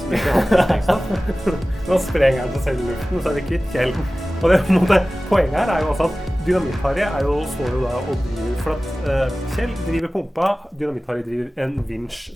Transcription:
Already playing: E3 E4 G#4 B4
0.00 E1 G#3 B3 E4 B4 D5
0.11 closed hi-hat
0.22 kick, clap, closed hi-hat
0.34 E1 G#3 B3 E4 B4 F#5, closed hi-hat
0.46 E1 G#3 B3 E4 B4 D5, open hi-hat
0.58 closed hi-hat
0.69 E1 A3 C#4 E4 C#5 E5, kick, closed hi-hat
0.81 closed hi-hat
0.92 E1 A3 C#4 E4 C#5 F#5, open hi-hat
1.04 closed hi-hat
1.15 kick, clap, closed hi-hat
1.27 E1 A3 C#4 E4 C#5 E5, closed hi-hat
1.39 open hi-hat
1.62 kick, closed hi-hat
1.74 E1 A3 C#4 E4 C#5 E5, closed hi-hat
1.85 open hi-hat
1.97 E1 A3 C#4 E4 C#5 E5, closed hi-hat
2.08 kick, clap, closed hi-hat
2.20 E1 A3 C#4 E4 C#5 E5, closed hi-hat
2.32 open hi-hat
2.43 closed hi-hat
2.55 E1 A3 C#4 E4 C#5 E5, kick, closed hi-hat
2.67 open hi-hat
2.78 E1 A3 C#4 E4 C#5 F#5, open hi-hat
2.90 closed hi-hat
3.01 kick, clap, closed hi-hat
3.13 E1 A3 C#4 E4 C#5 E5, closed hi-hat
3.25 open hi-hat
3.36 closed hi-hat
3.48 kick, closed hi-hat
3.60 E1 A3 C#4 E4 C#5 E5, closed hi-hat
3.71 open hi-hat
3.83 E1 A3 C#4 E4 C#5 E5, closed hi-hat
3.94 kick, clap, closed hi-hat
4.06 E2 A3 C#4 E4 C#5 E5, closed hi-hat
4.18 open hi-hat
4.30 closed hi-hat
4.41 F#1 A3 C#4 F#4 C#5 F#5, kick, closed hi-hat
4.53 closed hi-hat
4.64 F#1 A3 C#4 F#4 C#5 G#5, open hi-hat
4.76 closed hi-hat
4.87 kick, clap, closed hi-hat
4.99 F#1 A3 C#4 F#4 C#5 F#5, closed hi-hat
5.11 open hi-hat
5.23 closed hi-hat
5.34 kick, closed hi-hat
5.46 F#1 A3 C#4 F#4 C#5 F#5, closed hi-hat
5.58 open hi-hat
5.69 F#1 A3 C#4 F#4 C#5 F#5, closed hi-hat
5.81 kick, clap, closed hi-hat
5.92 F#1 A3 C#4 F#4 C#5 F#5, closed hi-hat
6.04 open hi-hat
6.16 closed hi-hat
6.27 F#1 A3 C#4 F#4 G#4 C#5 F#5, kick, closed hi-hat
6.39 open hi-hat
6.50 F#1 A3 C#4 F#4 C#5 G#5, open hi-hat
6.62 closed hi-hat
6.74 kick, clap, closed hi-hat
6.85 F#1 A3 C#4 F#4 C#5 F#5, closed hi-hat
6.97 open hi-hat
7.09 closed hi-hat
7.20 kick, closed hi-hat
7.32 F#1 A3 C#4 F#4 C#5 F#5, closed hi-hat
7.43 F#1 A3 C#4 F#4 C#5 E5, open hi-hat
7.55 closed hi-hat
7.66 kick, clap, closed hi-hat
7.78 F#1 A3 C#4 F#4 C#5 G#5, closed hi-hat
7.90 F#2 A3 C#4 F#4 C#5 E5, open hi-hat
8.02 closed hi-hat
8.13 B1 F#3 B3 D4 F#4 B4 D5, kick, closed hi-hat, crash
8.25 closed hi-hat
8.36 B1 F#3 B3 D4 B4 E5, open hi-hat, ride
8.48 closed hi-hat
8.60 kick, clap, closed hi-hat
8.71 B1 F#3 B3 D4 B4 D5, closed hi-hat
8.83 open hi-hat, ride
8.95 closed hi-hat
9.06 kick, closed hi-hat
9.18 B1 F#3 B3 D4 B4 D5, closed hi-hat
9.29 open hi-hat, ride
9.41 B1 F#3 B3 D4 B4 D5, closed hi-hat
9.52 kick, clap, closed hi-hat
9.64 B1 F#3 B3 D4 B4 D5, closed hi-hat
9.76 open hi-hat, ride
9.88 closed hi-hat

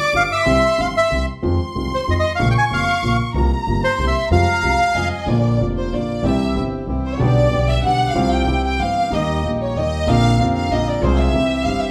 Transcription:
Already playing: D6
0.00 D5
0.13 G1 G2 D3 G3 B3 F4 F5
0.32 E5
0.46 C2 C3 E3 G3 C4 G4 C6
0.78 G1 G2 E3 G3 C4 G4 F5
0.97 E5
1.11 C2 C3 E3 G3 C4 G4
1.42 F2 D#3 F3 G#3 C4 F4 C6
1.75 C2 C3 D#3 G#3 C4 F4
1.94 C5
2.07 F2 D#3 F3 G#3 C4 F4 D#5
2.20 D#5
2.35 A#1 A#2 C#3 F3 F5
2.40 A#1 A#3 F4 C#6
2.51 G5
2.58 G#5
2.71 F1 F2 C#3 F3 A#3 F4 F5
3.03 A#1 A#2 C#3 F3 A#3 F4
3.34 C2 C3 G3 A#3 F4 A#5
3.67 G1 G2 C3 G3 A#3 F4
3.84 C5
3.98 C2 C3 G3 A#3 E4 C6
4.07 E5
4.30 F2 C3 F3 G3 G#3 F4 F5 A#5
4.63 C2 C3 G3 G#3 F4
4.79 F5
4.95 F2 C3 F3 G3 G#3 F4 D#5 G#5
5.26 A#1 A#2 D3 F3 A#3 D4 F4 D5
5.30 F4
5.58 F1 F2 D3 F3 A#3 D4 F4
5.77 C5
5.90 A#1 A#2 D3 F3 A#3 D4 F4 D5
5.95 F4
6.22 C2 C3 E3 G3 C4 E4 G4
6.26 E5
6.54 G1 G2 E3 G3 C4 E4 G4
6.86 C2 C3 E3 G3 C4 E4 G4
6.90 G4
7.05 C5
7.12 C#5
7.18 B1 B2 D3 G3 B3 D4 G4 D5
7.22 G4
7.49 B1 B2 D3 G3 B3 D4 G4
7.68 E5
7.81 B1 B2 D3 G3 B3 D4 G4 F#5
7.86 G4
8.08 F5
8.13 C2 C3 F3 G3 C4 F4 G4
8.18 G4
8.32 G5
8.45 C2 C3 E3 G3 C4 E4 G4
8.49 G4
8.65 G5
8.78 G1 G2 E3 G3 C4 G4 F5
8.82 G4
9.10 D#2 D#3 G3 A#3 D#4 G4 D#5
9.43 A#1 A#2 D#3 G3 A#3 D#4 G4
9.47 G4
9.62 C#5
9.75 D#2 D#3 G3 A#3 D#4 G4 D#5
10.06 A#1 A#2 D3 A#3 C4 D4 F4 A#4 F5
10.38 F1 F2 D3 A#3 C4 D4 A#4
10.43 F4
10.55 F5
10.69 A#1 A#2 D3 A#3 C4 D4 F4 A#4 D#5
10.88 D5
11.01 C2 C3 F3 G#3 C4 F4 G#4 C5
11.20 E5
11.32 C2 C3 E3 G3 C4 E4 G4
11.36 G4
11.64 G1 G2 E3 G3 C4 E4 G4 F5
11.81 E5

